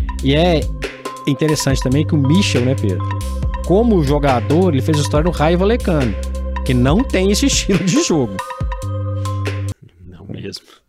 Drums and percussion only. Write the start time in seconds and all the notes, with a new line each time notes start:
0.09 low woodblock
0.19 closed hi-hat
0.62 kick, closed hi-hat
0.84 snare, clap
1.05 snare, closed hi-hat
1.17 closed hi-hat
1.48 open hi-hat, low woodblock
1.60 low woodblock
1.70 kick
1.82 low woodblock
1.92 closed hi-hat
2.35 closed hi-hat
2.56 snare, clap
2.78 closed hi-hat
2.89 closed hi-hat
3.11 low woodblock
3.21 open hi-hat
3.43 kick
3.54 low woodblock
3.64 closed hi-hat
4.07 kick, closed hi-hat
4.29 snare, clap
4.50 snare, closed hi-hat
4.62 closed hi-hat
4.94 open hi-hat, low woodblock
5.05 low woodblock
5.15 kick
5.27 low woodblock
5.37 closed hi-hat
5.80 open hi-hat
6.02 snare, clap
6.23 closed hi-hat
6.35 closed hi-hat
6.56 low woodblock
6.66 open hi-hat
6.88 kick
6.99 low woodblock
7.10 closed hi-hat
7.53 kick, closed hi-hat
7.74 snare, clap
7.96 snare, closed hi-hat
8.07 closed hi-hat
8.39 open hi-hat, low woodblock
8.50 low woodblock
8.61 kick
8.72 low woodblock
8.82 closed hi-hat
9.25 closed hi-hat
9.47 snare, clap
9.69 closed hi-hat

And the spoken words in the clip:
E é interessante também que o Michel, né, Pedro? Como jogador, ele fez história no Raio Valecano, que não tem esse estilo de jogo. Não mesmo.